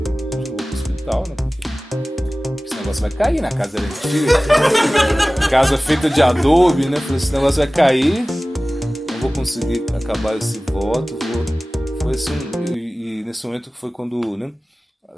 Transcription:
<<
  \new Staff \with { instrumentName = "Synth keys" } { \time 4/4 \key bes \major \tempo 4 = 113 <ees' g' c''>8 <ees' g' c''>4.~ <ees' g' c''>16 r4 r16 <ees' g' c''>8 | <ees' g' c''>8 <ees' g' c''>4.~ <ees' g' c''>16 r4 r16 <d' g' bes'>8~ | <d' g' bes'>8 <d' g' bes'>4.~ <d' g' bes'>16 r4 r16 <c' f' a'>8~ | <c' f' a'>8 <c' f' a'>4.~ <c' f' a'>16 r4 r16 <c' f' a'>8 |
<d' f' bes'>4.~ <d' f' bes'>16 r16 <d' f' bes'>4.~ <d' f' bes'>16 r16 | <ees' g' bes'>4.~ <ees' g' bes'>16 r16 <ees' g' bes'>4. <f' g' c''>8 | }
  \new Staff \with { instrumentName = "FM bass" } { \clef bass \time 4/4 \key bes \major c,16 r16 c16 r8 c,16 c,16 r16 c,16 r16 c16 r16 c,16 r16 c16 r16 | c,16 r16 c16 r8 c,16 c,16 r16 c,16 r16 c16 r16 c,16 r16 d8~ | d16 r16 d16 r8 d,16 d,16 r16 d,16 r16 d16 r16 d,16 r16 f,8~ | f,16 r16 f16 r8 f,16 f,16 r16 f,16 r16 f16 r16 f,16 r16 f16 r16 |
bes,,16 r16 bes,16 r8 bes,,16 bes,,16 r16 bes,,16 r16 bes,16 r16 bes,,16 r16 bes,16 r16 | ees,16 r16 ees16 r8 ees,16 ees,16 r16 ees,16 r16 ees16 r16 ees,16 r16 f8 | }
  \new DrumStaff \with { instrumentName = "Drums" } \drummode { \time 4/4 <hh bd>16 hh16 hh16 hh16 <hh sn>16 hh16 <hh bd>16 hh16 <hh bd>16 hh16 <hh bd>16 hh16 <hh sn>16 hh16 hh16 hh16 | <hh bd>16 hh16 hh16 hh16 <hh sn>16 hh16 <hh bd>16 hh16 <hh bd>16 hh16 hh16 hh16 <hh sn>16 hh16 hh16 hh16 | <hh bd>16 hh16 hh16 hh16 <hh sn>16 hh16 <hh bd>16 hh16 <hh bd>16 hh16 <hh bd>16 hh16 <hh sn>16 hh16 hh16 hh16 | <hh bd>16 hh16 hh16 hh16 <hh sn>16 hh16 <hh bd>16 hh16 <hh bd>16 hh16 hh16 hh16 <hh sn>16 hh16 hho16 hh16 |
<hh bd>16 hh16 hh16 hh16 <hh sn>16 hh16 hh16 hh16 hh16 hh16 <hh bd>16 hh16 <hh sn>16 hh16 hh16 hh16 | <hh bd>16 hh16 hh16 hh16 <hh sn>16 hh16 hh16 hh16 <hh bd>16 hh16 <hh bd>16 hh16 <hh sn>16 hh16 hh16 hh16 | }
>>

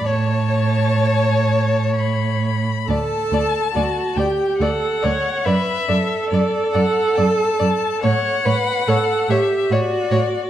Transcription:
<<
  \new Staff \with { instrumentName = "Violin" } { \time 3/4 \key a \major \tempo 4 = 70 a''2 b''4 | \key d \major a''4. g''8 fis''4 | e''4 d''8 fis''8 a''4 | fis''4. e''8 d''4 | }
  \new Staff \with { instrumentName = "Violin" } { \time 3/4 \key a \major cis''2. | \key d \major d''8 d''8 d''8 d''8 d''8 d''8 | d''8 d''8 d''8 d''8 d''8 d''8 | cis''8 cis''8 cis''8 cis''8 cis''8 cis''8 | }
  \new Staff \with { instrumentName = "Viola" } { \time 3/4 \key a \major cis''2~ cis''8 r8 | \key d \major a'4 fis'8 g'8 a'8 cis''8 | b'8 a'2~ a'8 | cis''8 b'8 a'8 g'8 fis'4 | }
  \new Staff \with { instrumentName = "Cello" } { \clef bass \time 3/4 \key a \major a,2. | \key d \major d,8 d,8 d,8 d,8 d,8 d,8 | fis,8 fis,8 fis,8 fis,8 fis,8 fis,8 | a,8 a,8 a,8 a,8 a,8 a,8 | }
>>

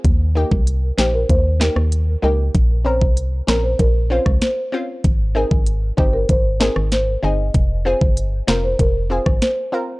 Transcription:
<<
  \new Staff \with { instrumentName = "Marimba" } { \time 4/4 \key f \minor \tempo 4 = 96 r8 bes'16 r8. c''16 bes'16 c''16 r16 bes'16 r8. bes'16 r16 | r8 c''16 r8. bes'16 c''16 bes'16 r16 c''16 r16 c''8. r16 | r8 bes'16 r8. c''16 bes'16 c''16 r16 bes'16 r16 c''16 r16 ees''16 r16 | r8 c''16 r8. bes'16 c''16 bes'16 r16 c''16 r16 c''8. r16 | }
  \new Staff \with { instrumentName = "Synth pluck" } { \time 4/4 \key f \minor r8 <bes ees' g'>8 r8 <bes ees' g'>8 r8 <bes ees' g'>8 r8 <bes ees' g'>8 | r8 <c' des' bes'>8 r8 <c' des' bes'>8 r8 <c' des' f'>8 r8 <c' des' f'>8 | r8 <c' ees' aes'>8 r8 <c' ees' g'>8 r8 <c' ees' aes'>8 r8 <c' ees' aes'>8 | r8 <c' f' aes'>8 r8 <c' f' bes'>8 r8 <c' f' aes'>8 r8 <c' f' bes'>8 | }
  \new Staff \with { instrumentName = "FM bass" } { \clef bass \time 4/4 \key f \minor ees,8. c,8. bes,,8 ees,8. ees,8. des,8 | bes,,8. c,8. bes,,8 bes,,8. des,16 r4 | aes,,8. aes,,8. g,,8 aes,,8. aes,,8. g,,8 | f,,8. g,,8. f,,8 f,,8. aes,,16 r4 | }
  \new DrumStaff \with { instrumentName = "Drums" } \drummode { \time 4/4 <hh bd>8. bd16 hh8 sn8 <hh bd>8 sn16 ss16 hh4 | <hh bd>8. bd16 hh8 sn8 <hh bd>8. <bd ss>16 <hh sn>4 | <hh bd>8. bd16 hh8 bd8 <hh bd>8 sn16 ss16 <hh sn>4 | <hh bd>8. bd16 hh8 sn8 <hh bd>8. <bd ss>16 <hh sn>4 | }
>>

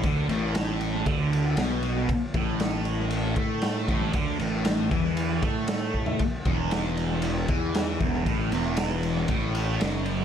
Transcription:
<<
  \new Staff \with { instrumentName = "Distorted electric guitar" } { \clef bass \time 4/4 \key e \dorian \tempo 4 = 117 d8 a,4. d4 b,4 | r8 a,2 a4 a,8 | d8 a,4 e4 a4. | r8 e,2 e4 e,8 |
a,8 e,4. a,4 fis,4 | }
  \new Staff \with { instrumentName = "Fingered electric bass" } { \clef bass \time 4/4 \key e \dorian d,8 a,,4. d,4 b,,4 | r8 a,,2 a,4 a,,8 | d,8 a,,4 e,4 a,4. | r8 e,,2 e,4 e,,8 |
a,,8 e,,4. a,,4 fis,,4 | }
  \new DrumStaff \with { instrumentName = "Drums" } \drummode { \time 4/4 <bd cymr>8 cymr8 <cymr sn>8 cymr8 <bd cymr>8 cymr8 <cymr sn>8 cymr8 | <bd cymr>8 <bd cymr>8 <cymr sn>8 cymr8 cymr8 <bd cymr>8 <cymr sn>8 <bd cymr>8 | <bd cymr>8 cymr8 <cymr sn>8 <bd cymr>8 cymr8 <bd cymr>8 <cymr sn>8 bd16 tomfh16 | <bd cymr>8 <bd cymr>8 <cymr sn>8 cymr8 cymr8 <bd cymr>8 <cymr sn>8 <bd cymr>8 |
<bd cymr>8 cymr8 <cymr sn>8 cymr8 <bd cymr>8 cymr8 <cymr sn>8 cymr8 | }
>>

